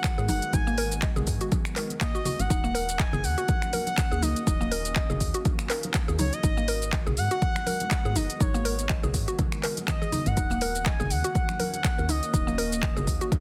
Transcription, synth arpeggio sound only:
0.18 G#4
0.29 D#4
0.53 D#4
0.67 A#3
0.78 A#4
1.03 D#5
1.16 G#4
1.41 F#4
1.76 A#4
2.01 A#3
2.15 F#4
2.26 F#4
2.50 D#4
2.64 A#3
2.75 A#4
2.99 D#5
3.13 G#4
3.38 F#4
3.73 A#4
4.12 G#4
4.22 D#4
4.47 D#4
4.61 A#3
4.71 A#4
4.96 D#5
5.10 G#4
5.34 F#4
5.70 A#4
6.08 G#4
6.19 D#4
6.44 D#4
6.57 A#3
6.68 A#4
6.93 D#5
7.07 G#4
7.31 F#4
7.67 A#4
8.05 G#4
8.16 D#4
8.41 D#4
8.54 A#3
8.65 A#4
8.89 D#5
9.03 G#4
9.28 F#4
9.63 A#4
10.02 G#4
10.12 D#4
10.37 D#4
10.51 A#3
10.62 A#4
10.86 D#5
11.00 G#4
11.24 F#4
11.60 A#4
11.98 A#4
12.09 D#4
12.34 D#4
12.47 A#3
12.58 A#4
12.83 D#5
12.97 G#4
13.21 F#4

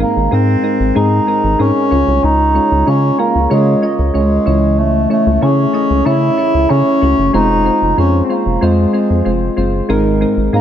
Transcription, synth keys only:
Already playing: G#2
0.00 G#3 C4 D#4 A#4
0.31 G#3 C4 D#4 A#4
0.63 G#3 C4 D#4 A#4
0.95 G#3 C4 D#4 G#4
1.27 G#3 C4 D#4 A#4
1.59 G#3 C4 D#4 A#4
1.91 C#3 G#3 C#4 F4 C#5
2.55 G#3 C#4 F4 C#5
2.87 G#3 C#4 F4 C#5
3.18 G#3 C#4 F4 A#4
3.50 G#3 C#4 F4 C#5
3.82 G#3 C#4 F4 D#5
4.14 G#3 C#4 F4 C#5
4.46 C#3 E3 C#4 E4 C#5
5.10 A3 C#4 E4 C#5
5.41 A3 C#4 E4 G#4
5.73 A3 C#4 E4 D#5
6.05 A3 C#4 E4 C#5
6.37 A3 C#4 E4 C#5
6.69 A3 C#4 E4 C#5
7.01 A3 C#4 E4 F#4
7.33 G#3 C4 F4 C5
7.65 G#3 C4 F4 C5
7.97 G#3 C4 F4 C5
8.29 G#3 C4 F4 C5
8.61 G#3 C4 F4 C5
8.93 G#3 C4 F4 C5
9.25 G#3 C4 F4 C5
9.56 G#3 C4 F4 C5
9.89 G#2 G#3 C4 D#4 A#4
10.21 G#3 C4 D#4 A#4
10.53 G#3 C4 D#4 A#4

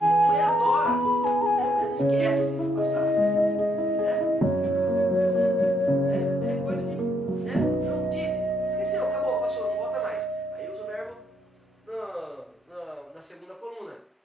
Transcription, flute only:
Already playing: G#5
0.48 A#5
0.85 B5
1.24 G#5
1.41 A#5
1.46 G#5
1.58 F#5
1.63 G#5
1.99 C#5
2.78 D#5
3.59 D#5
4.43 C#5
7.57 D#5

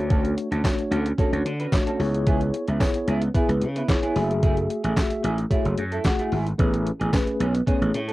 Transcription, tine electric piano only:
Already playing: A3 D4 F#4 C#5
0.64 A3 D4 F#4 C#5
1.18 A3 D4 F#4 C#5
1.72 A3 D4 F#4 C#5
1.99 B3 E4 G#4 C#5
2.80 B3 E4 G#4 C#5
3.34 B3 E4 G#4 B4
3.89 B3 E4 G#4 C#5
4.16 A3 F#4 G#4 E5
4.97 A3 F#4 G#4 E5
5.51 A3 F#4 G#4 C#5
6.05 A3 F#4 G#4 F#5
6.58 A3 C#4 G#4 B4
7.13 A3 C#4 G#4 B4
7.67 A3 C#4 G#4 C#5

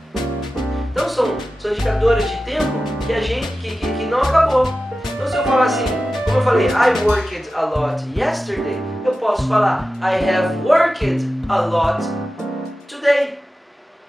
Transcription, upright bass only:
Already playing: D#2
0.15 C#2
0.56 C2
0.96 A#1
1.38 G1
1.78 G#1
2.19 A#1
2.60 D2
3.00 C2
3.41 F2
3.82 D#2
4.22 D2
4.63 G2
5.04 A#2
5.17 G2
5.31 D#2
5.45 A2
5.86 G2
6.27 G#2
6.67 F2
7.75 C3
8.16 A#2
8.56 G2
9.39 C3
9.79 A#2
10.20 A2
11.01 C3
11.43 A2
11.83 G#2

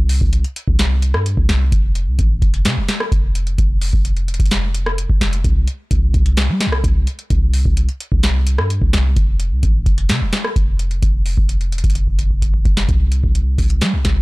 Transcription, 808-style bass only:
Already playing: C2
0.21 C2
0.68 C2
1.14 G2
1.37 C2
1.49 C2
1.72 F1
2.07 C2
2.19 A1
2.42 F1
2.65 C3
2.77 F1
3.12 F1
3.58 F1
3.93 F1
4.28 E1
4.40 F1
5.10 F1
5.21 F1
5.44 C2
5.91 C2
6.14 C2
6.49 G3
6.67 C2
6.84 C2
7.30 C2
7.65 C2
8.12 C2
8.58 G2
8.82 C2
8.93 C2
9.17 F1
9.51 C2
9.63 A1
9.86 F1
10.10 C3
10.21 F1
10.56 F1
11.03 F1
11.38 F1
11.72 E1
11.84 F1
12.65 F1
12.89 C2
13.24 C2
13.58 C2
13.82 G3
13.93 C2
14.05 C2

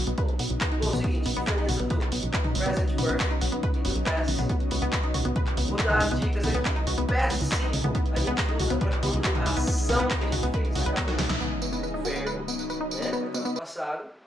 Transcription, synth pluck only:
0.07 B3
0.18 B4
0.39 B3
0.61 B4
0.72 D#4
0.93 B3
1.04 B3
1.26 B3
1.37 B3
1.47 B4
1.58 D#4
1.69 F#4
1.80 B3
1.91 B4
2.12 B3
2.34 B4
2.44 D#4
2.66 B3
2.77 B3
2.98 B3
3.09 B3
3.20 B4
3.31 D#4
3.41 F#4
3.52 B3
3.63 B4
3.85 B3
4.06 B4
4.17 D#4
4.39 B3
4.50 B3
4.71 B3
4.82 B3
4.93 B4
5.04 D#4
5.14 F#4
5.25 B3
5.36 B4
5.57 B3
5.79 B4
5.90 D#4
6.12 B3
6.22 B3
6.44 B3
6.55 B3
6.65 B4
6.76 D#4
6.87 F#4
6.98 B3
7.09 B4
7.30 B3
7.52 B4
7.63 D#4
7.84 B3
7.95 B3
8.16 B3
8.27 B3
8.38 B4
8.49 D#4
8.60 F#4
8.70 B3
8.81 B4
9.03 B3
9.24 B4
9.35 D#4
9.57 B3
9.68 B3
9.89 B3
10.00 B3
10.10 B4
10.21 D#4
10.32 F#4
10.43 B3
10.54 B4
10.75 F#4
10.86 B4
10.97 B3
11.08 F#4
11.19 B3
11.29 E4
11.40 B3
11.62 B3
11.72 B3
11.83 B4
11.94 D#4
12.05 F#4
12.16 B3
12.26 B4
12.48 B3
12.70 B4
12.81 D#4
13.02 B3
13.13 B3
13.34 B3
13.45 B3
13.56 B4

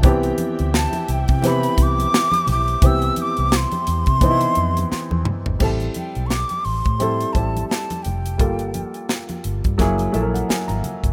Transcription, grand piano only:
0.02 E3 B3 C4 G4
1.42 E3 B3 C4 G4
2.82 E3 B3 C4 G4
4.21 E3 B3 C4 D#4
4.30 E4
5.59 G3 C4 E4 A4
6.99 G3 C4 E4 A4
7.34 G3 C4 E4 G4
8.38 G3 A#3 F4 A4
9.78 F#3 A#3 E4 G#4
10.12 F#3 A#3 E4 A4 E5
10.22 A#4
10.34 F#5
10.48 G#5
10.68 A#5

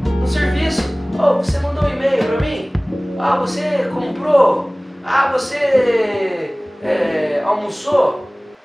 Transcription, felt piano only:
0.02 F#3 A#3 C#4
0.08 F4 G#4
0.58 F#3 A#3 C#4
0.63 A#4 F5
1.08 F#3 A#3 C#4
1.13 F4 A#4
1.80 F#3 C#4 D#4
1.85 F4 A#4
2.87 F#3 C#4 D#4
2.92 F4 A#4
3.43 F#3 C#4 D#4
3.48 F4 C#5
3.92 F3 C#4 D#4
3.97 F#3 F4 C#5
5.06 C#5 A#5
5.25 C5 G#5
5.41 A#4 F#5
5.61 F#4 D#5
5.74 G#3 C4 D#4
5.79 F#4 A#4
6.81 G#3 C4 D#4
6.87 F#4 A#4
7.02 G#3 C4 D#4
7.07 F#4 C5

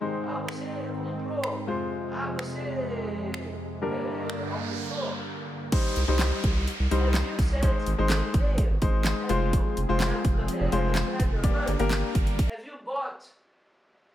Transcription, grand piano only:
0.01 G#3 D#4 C5
1.67 G#3 F4 C5
3.81 G3 D4 A#4
5.72 G3 D#4 C5
6.08 G3 D#4 C5
6.91 G3 D#4 C5
7.62 G#3 D#4 C5
7.98 G#3 D#4 C5
8.82 G#3 D#4 C5
9.29 G#3 F4 C5
9.89 G#3 F4 C5
10.72 G#3 F4 C5
11.43 A#3 G4 D5
11.79 A#3 G4 A#4

